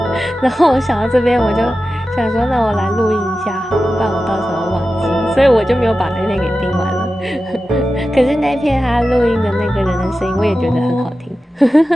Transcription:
Already playing: F#1 F#3 A3 E4 G#4 A4
0.05 B4
0.38 A4
0.68 G#4
0.72 F#1 A4
1.04 B4
1.38 C#2 F#3 A3 E4 A4
1.67 G#4
1.72 F#1 A4
2.07 B4
2.38 C#2 A4
2.71 F#2 F#4
3.70 F#1 F#3 A3 E4 G#4 A4
4.70 F#1
5.02 E3 A3 E4 A4
5.36 C#2 A4
5.69 F#1
6.35 C#2 B4
6.70 F#2 F#4
7.69 B1 D3 A3 D4 A4 C#5
8.70 B1
9.02 E5
9.20 B4
9.36 F#2 A4
9.52 B4
9.69 B1 A4
9.86 F#4
10.03 E4
10.21 F#4
10.35 F#2 E4
10.55 B3
10.67 B2 A#3
10.72 B3

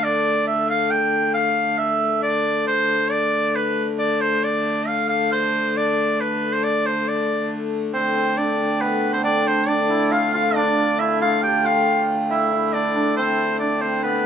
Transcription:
Already playing: D3 A3
0.04 D5
0.47 E5
0.70 F5
0.90 G5
1.34 F5
1.78 E5
2.23 D5
2.66 D3 A3 C5
3.11 D5
3.56 B4
3.98 D5
4.21 C5
4.43 D5
4.87 F5
5.09 F5
5.32 C5
5.77 D5
6.20 B4
6.53 C5
6.63 D5
6.86 C5
7.08 D5
7.94 D3 A3 C4 C5
8.16 C4
8.37 D4 D5
8.81 B3 B4
9.13 C4 C5
9.24 D4 D5
9.47 C5
9.68 D4 D5
9.90 E4
10.12 F4 F5
10.34 F4 F5
10.55 D4 D5
10.99 E4 E5
11.21 F4 F5
11.43 G4 G5
11.57 G4
11.64 F4 F5
12.30 E4 E5
12.53 E4
12.73 D4 D5
12.96 D4
13.16 D3 A3 C4 C5
13.59 D4 D5
13.81 C4 C5
14.03 B3 B4

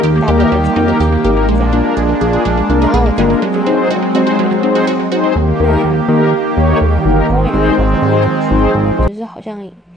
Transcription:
Already playing: D#3 A#3 G4
0.03 D#2 G4
0.16 A#3
0.28 D#2 A#3 D#4 G4 A#4
0.40 G4
0.52 D#2 G3
0.64 G3
0.76 F2 A#3 D#4 G4 A#4
0.88 G4
1.00 D#2 G4
1.12 A#3
1.24 G#1 A#3 D#4 G4 A#4
1.37 A#3
1.49 A#1 G#3 D4
1.61 G#3
1.73 A#3 D4 F4 A#4
1.97 A#1 G#4
2.09 A#3
2.21 A#1 A#3 D4 F4 G#4
2.33 G#4
2.45 A#1 G#3
2.58 G#3
2.69 C2 A#3 D4 F4 A#4
2.82 G#4
2.94 A#1 G#4
3.06 A#3
3.18 G1 A#3 D4 F4 G#4 A#4
3.30 A#3
3.42 F#3 C4
3.54 F#3
3.66 C4 D#4 G#4 C5
3.90 F#4
4.02 G#3
4.15 C4 D#4 F#4 G#4 C5
4.27 F#4
4.39 F#3
4.51 F#3
4.63 C4 D#4 G#4 C5
4.75 F#4
4.87 F#4
4.99 G#3
5.12 C4 D#4 F#4 G#4 C5
5.24 G#3
5.36 D#2 D#3 A#3 G4
5.60 D#2 A#3 D#4 G4 A#4
5.84 D#2
6.08 D#3 A#3 D#4 G4 A#4
6.57 D#2 A#3 D#4 G4 C#5
6.81 D#2
7.05 G1 A#3 D#4 G4 A#4
7.29 G#1 G#3 C4
7.54 G#1 C4 D#4 G#4 C5
7.78 G#1
8.02 G#2 C4 D#4 G#4 C5
8.50 G#1 C4 D#4 G#4 C5
8.75 G#1
8.99 A#1 C4 D#4 G#4 C5

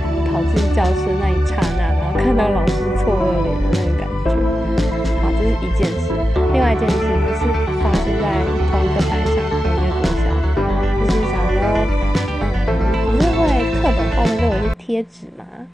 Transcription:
Already playing: F#3 D4 E4 F#4 A4 D5 A5
0.04 D2 E4 F#5
0.17 D2
0.31 D2
0.44 D2
0.56 D2 D4, snare
0.70 D2 D4
0.83 D2 F#4, snare
0.96 D2
1.10 D2
1.23 D2
1.36 D2
1.49 D2
1.62 D1, snare
1.75 A1
1.88 D2
2.01 D2
2.14 G1 G3 B3 D4 G4 B4 B5
2.28 G1
2.41 G1
2.54 G1
2.67 G1 F#4, snare
2.80 G1
2.94 G1
3.07 G1
3.20 G1 E4
3.33 G1
3.46 G1 D4
3.59 G1
3.72 G2, snare
3.86 D2
3.99 G1
4.12 G1
4.25 A1 A3 C4 E4 A4 C5 E5 C6
4.38 A1
4.51 A1
4.65 A1
4.78 A1 D4, snare
4.91 A1 E4
5.04 A1 E4, snare
5.17 A1
5.31 A1
5.44 A1
5.57 A1
5.70 A1
5.83 A2, snare
5.96 E2
6.09 A1 E4
6.22 A1
6.36 D2 D3 F#3 D4 E4 F#4 A4 F#5 D6
6.49 D2 C3
6.62 D2 A3
6.75 D2 D3
6.88 D2 A2 A4, snare
7.02 D2 D4
7.15 D2 A2
7.28 D2 A3
7.41 D2 D3 A4
7.54 D2 A3
7.67 D2 D3 F#4
7.80 D2 D3
7.93 D1 F#3 E4, snare
8.07 A1 D4
8.19 D2 E3 E4
8.33 D2 F#3
8.46 D2 D3 F#4 C6
8.60 D2 C3
8.73 D2 A3
8.86 D2 D3
8.98 D2 A2 A4, snare
9.12 D2 D4
9.25 D2 A2, snare
9.38 D2 A3
9.51 D2 D3 A4
9.65 D2 A3
9.77 D2 D3 F#4
9.91 D2 D3
10.04 D1 F#3 E4, snare
10.17 A1 D4
10.31 D2 E3
10.44 D2 F#3
10.56 G1 G3 B3 D4 G4 B4 D5 B5 D6
10.70 G1 F#3
10.83 G1 D4
10.96 G1 G2
11.09 G1 D3 F#4, snare
11.23 G1 G4
11.36 G1 D3
11.49 G1 D4
11.62 G1 G3 E4
11.75 G1 D4
11.88 G1 G3 D4
12.02 G1 G2
12.15 G2 B3, snare
12.28 D2 G4
12.41 G1 A3
12.54 G1 B3
12.67 A1 A3 C4 E4 A4 C5 E5 A5 E6
12.81 A1 G3
12.94 A1 E4
13.07 A1 A2
13.20 A1 E3 F#4, snare
13.33 A1 A4
13.46 A1 E3 E4, snare
13.60 A1 E4
13.73 A1 A3
13.86 A1 E4
13.99 A1 A3
14.12 A1 D4
14.25 A2 A4, snare
14.39 E2 E4
14.52 A1 B3
14.65 A1 A3

